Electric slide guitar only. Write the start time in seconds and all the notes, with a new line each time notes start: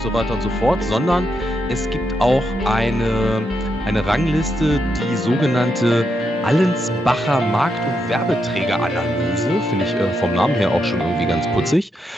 0.81 A4
1.12 G4
1.42 A4
2.32 A#4
2.62 A4
5.02 A#4
5.40 D5
5.46 C5
5.92 D5
7.11 D#5
7.41 F5
8.31 D#5
8.62 D5
8.92 D5
9.81 D#5
10.25 D5
10.40 D5
10.87 C5
11.00 F5